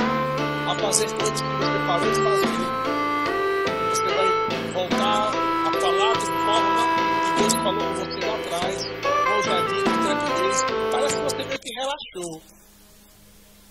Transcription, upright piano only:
0.00 0.26 F4 medium
0.00 0.27 A4 soft
0.00 0.27 C5 soft
0.00 0.27 E5 medium
0.36 0.68 F4 soft
0.36 0.68 A4 soft
0.36 0.68 C5 soft
0.36 0.68 E5 soft
0.76 1.08 F4 medium
0.76 1.09 A4 soft
0.76 1.09 C5 soft
0.76 1.09 E5 medium
1.18 1.50 F4 medium
1.18 1.50 A4 medium
1.18 1.51 C5 soft
1.18 1.51 E5 medium
1.59 1.91 F4 soft
1.59 1.91 A4 soft
1.59 1.92 C5 soft
1.59 1.92 E5 medium
2.00 2.32 F4 soft
2.00 2.32 A4 soft
2.00 2.33 C5 soft
2.00 2.33 E5 medium
2.41 2.73 F4 medium
2.41 2.74 A4 soft
2.41 2.74 C5 soft
2.41 2.74 E5 medium
2.84 3.15 F4 medium
2.84 3.16 A4 soft
2.84 3.16 C5 medium
2.84 3.16 E5 medium
3.25 3.57 F4 medium
3.25 3.57 A4 medium
3.25 3.57 C5 soft
3.25 3.57 F5 medium
3.65 3.97 G4 medium
3.65 3.97 B4 medium
3.65 3.98 C5 medium
3.65 3.98 E5 medium
4.07 4.39 G4 soft
4.07 4.39 B4 soft
4.07 4.39 C5 soft
4.07 4.40 E5 medium
4.49 4.81 G4 medium
4.49 4.81 B4 soft
4.49 4.81 C5 soft
4.49 4.81 E5 medium
4.91 5.22 G4 soft
4.91 5.22 B4 soft
4.91 5.23 C5 soft
4.91 5.23 E5 medium
5.32 5.63 G4 soft
5.32 5.63 B4 soft
5.32 5.64 C5 soft
5.32 5.64 E5 soft
5.73 6.04 G4 soft
5.73 6.05 B4 soft
5.73 6.05 C5 soft
5.73 6.05 E5 medium
6.14 6.46 G4 medium
6.14 6.46 B4 soft
6.14 6.46 C5 soft
6.14 6.46 E5 medium
6.55 6.87 G4 medium
6.55 6.87 B4 soft
6.55 6.87 C5 soft
6.55 6.87 E5 medium
6.97 7.28 G4 soft
6.97 7.29 B4 soft
6.97 7.29 C5 soft
6.97 7.29 E5 medium
7.38 7.69 G4 medium
7.38 7.70 B4 medium
7.38 7.70 C5 medium
7.38 7.70 E5 medium
7.81 8.11 G4 medium
7.81 8.12 B4 medium
7.81 8.12 C5 medium
7.81 8.12 E5 medium
8.22 8.53 G4 medium
8.22 8.53 B4 medium
8.22 8.53 C5 medium
8.22 8.53 E5 medium
8.63 8.94 G4 medium
8.63 8.94 B4 medium
8.63 8.94 C5 medium
8.63 8.94 E5 medium
9.03 9.34 G4 medium
9.03 9.35 B4 soft
9.03 9.35 C5 soft
9.03 9.35 E5 medium
9.46 9.77 G4 soft
9.46 9.77 B4 soft
9.46 9.77 C5 soft
9.46 9.77 E5 medium
9.85 10.17 G4 soft
9.85 10.17 B4 soft
9.85 10.17 C5 soft
9.85 10.17 G5 medium
10.28 10.59 G4 soft
10.28 10.59 B4 soft
10.28 10.59 C5 soft
10.28 10.59 E5 medium
10.69 11.00 G4 soft
10.69 11.00 B4 soft
10.69 11.00 C5 soft
10.69 11.00 E5 medium
11.12 11.42 G4 soft
11.12 11.42 B4 soft
11.12 11.42 C5 soft
11.12 11.43 E5 medium

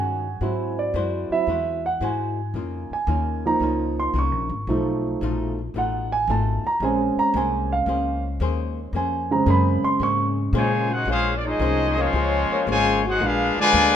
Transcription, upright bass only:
0.00 0.39 G2 medium
0.41 0.93 G#2 medium
0.94 1.28 F#2 medium
1.30 muted upright bass stroke soft
1.47 1.99 E2 medium
2.01 2.53 G#2 medium
2.54 2.88 F2 medium
2.91 muted upright bass stroke soft
3.07 3.59 D#2 medium
3.60 4.12 C#2 medium
4.14 4.31 C2 medium
4.32 4.49 A#1 medium
4.49 4.66 G#1 medium
4.67 5.19 B1 medium
5.21 5.73 A#1 medium
5.74 6.26 A1 medium
6.27 6.62 G#1 medium
6.64 muted upright bass stroke soft
6.80 7.15 A#1 medium
7.17 muted upright bass stroke soft
7.34 7.85 C2 loud
7.86 8.39 C#2 medium
8.40 8.92 D#2 medium
8.93 9.45 F2 medium
9.46 9.81 F#2 medium
9.83 muted upright bass stroke soft
10.00 10.52 G#2 medium
10.53 11.05 A#2 medium
11.05 11.58 A#1 medium
11.60 12.12 C2 medium
12.13 12.47 C#2 medium
12.50 muted upright bass stroke soft
12.67 13.19 G#1 medium
13.20 13.54 A#1 medium
13.57 muted upright bass stroke soft
13.73 13.95 D2 loud

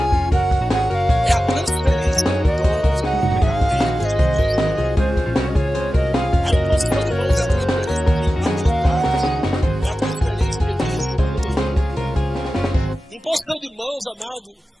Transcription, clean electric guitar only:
0.00 0.12 F4 medium
0.00 0.13 G#4 medium
0.13 0.32 C#4 medium
0.13 0.32 F4 medium
0.33 0.60 F#4 medium
0.33 0.59 A#4 loud
0.62 0.71 D#4 medium
0.62 0.71 F#4 medium
0.71 0.90 F4 medium
0.71 0.90 G#4 medium
0.90 1.10 F#4 medium
0.90 1.09 A#4 medium
1.10 1.29 A#4 medium
1.10 1.28 C#5 medium
1.29 1.65 G#4 medium
1.29 1.65 C5 medium
1.68 1.87 F#4 medium
1.68 1.86 A#4 medium
1.87 2.15 F#4 medium
1.87 2.14 A#4 loud
2.16 2.26 D#4 medium
2.16 2.25 F#4 medium
2.26 2.46 D#4 medium
2.26 2.45 G#4 medium
2.45 2.64 F#4 medium
2.45 2.64 A#4 medium
2.64 2.83 F#4 medium
2.64 2.83 C5 medium
2.83 3.02 F#4 medium
2.83 3.03 A#4 medium
3.03 3.22 D#4 medium
3.03 3.22 G#4 medium
3.22 3.42 D#4 medium
3.22 3.41 F#4 medium
3.42 3.70 D#4 medium
3.42 3.69 G#4 loud
3.71 3.81 C#4 medium
3.71 3.80 F4 medium
3.80 4.00 D#4 medium
3.80 3.99 F#4 medium
4.00 4.20 F4 medium
4.00 4.18 G#4 medium
4.19 4.39 G#4 medium
4.19 4.39 C5 medium
4.39 4.75 F#4 medium
4.39 4.75 A#4 medium
4.77 4.97 F4 medium
4.77 4.96 G#4 medium
4.97 5.25 F4 medium
4.97 5.24 G#4 loud
5.26 5.35 C#4 medium
5.26 5.35 F4 medium
5.35 5.55 C#4 medium
5.35 5.55 F#4 medium
5.55 5.75 F4 medium
5.55 5.74 G#4 medium
5.75 5.93 G#4 medium
5.75 5.94 C5 medium
5.94 6.13 F#4 medium
5.94 6.13 A#4 medium
6.14 6.32 F4 medium
6.14 6.33 G#4 medium
6.33 6.53 C#4 medium
6.33 6.52 F4 medium
6.52 6.79 F#4 medium
6.52 6.80 A#4 loud
6.81 6.91 D#4 medium
6.81 6.90 F#4 medium
6.91 7.11 F4 medium
6.91 7.10 G#4 medium
7.10 7.30 F#4 medium
7.10 7.30 A#4 medium
7.30 7.49 A#4 medium
7.30 7.48 C#5 medium
7.49 7.86 G#4 medium
7.49 7.86 C5 medium
7.87 8.06 F#4 medium
7.87 8.05 A#4 medium
8.06 8.35 F#4 medium
8.06 8.34 A#4 loud
8.36 8.45 D#4 medium
8.36 8.45 F#4 medium
8.46 8.66 D#4 medium
8.46 8.65 G#4 medium
8.65 8.84 F#4 medium
8.65 8.83 A#4 medium
8.84 9.03 F#4 medium
8.84 9.03 C5 medium
9.03 9.23 F#4 medium
9.03 9.24 A#4 medium
9.24 9.43 D#4 medium
9.24 9.43 G#4 medium
9.44 9.63 D#4 medium
9.44 9.63 F#4 medium
9.63 9.83 G#4 medium
9.63 9.82 C5 medium
9.82 10.02 F#4 medium
9.82 10.01 A#4 medium
10.02 10.20 G#4 medium
10.02 10.21 C5 medium
10.21 10.41 F4 medium
10.21 10.40 G#4 medium
10.41 10.61 F#4 medium
10.41 10.60 A#4 medium
10.61 10.79 F4 medium
10.61 10.80 G#4 medium
10.79 11.00 D#4 medium
10.79 10.98 F#4 medium
10.99 11.19 F#4 medium
10.99 11.19 A#4 medium
11.19 11.39 G#4 medium
11.19 11.38 C5 medium
11.39 11.58 F#4 medium
11.39 11.58 A#4 medium
11.58 11.76 G#4 medium
11.58 11.77 C5 medium
11.77 11.97 F4 medium
11.77 11.97 G#4 medium
11.97 12.16 F4 medium
11.97 12.16 A#4 medium
12.16 12.53 F4 medium
12.16 12.53 G#4 medium
12.55 12.74 C#4 medium
12.55 12.75 F4 medium
12.75 12.93 C4 medium

